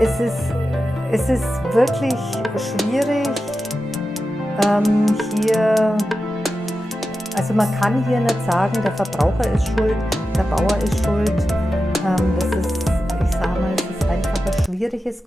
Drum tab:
HH |------------------------------------------------------------------------------------------------|x-----------x-----------x-----------------------x-----------x-----------x-----------x--x--x--x--|x-----------x-----------x-----------------------x-----------x-----------x-----------x--x--x--x--|x-----------x-----------x-----------------------x-----------x-----------x-----------x--x--x--x--|
SD |------------------------------------------------------------------------------------------------|------------------------------r-----------------o-----------------------------o-----------------|------------------------------------------------o-----------------------------r-----------------|------------------------------r-----------------o-----------------------------o-----------------|
BD |------------------------------------------------------------------------------------------------|------------------------------------------------------------------------------------------------|------------------------------------------------------------------------------------------------|------------------------------------------------------------------------------------------------|

HH |x-----------o-----------x-----------------------x-----------x-----------x-----------x---x---x---|x-----------x-----------x-----------------------x-----------x-----------x-----------x--x--x--x--|x-----------x-----------x-----------------------x-----------x-----------x-----------x--x--x--x--|x-----------x-----------x-----------------------x-----------x-----------x-----------x--x--x-----|
SD |------------------------------------------------o-----------------------------r-----------------|------------------------------r-----------------o-----------------------------o-----------------|------------------------------------------------o-----------------------------r-----------------|------------------------------r-----------------o-----------------------------o-----------------|
BD |------------------------------------------------------------------------------------------------|o-----------------o-----------------------------------------o-----------------------------o-----|------------------o-----------------------------------------o-----------------------------------|o-----------------o-----------------------------------------o-----------------------------o-----|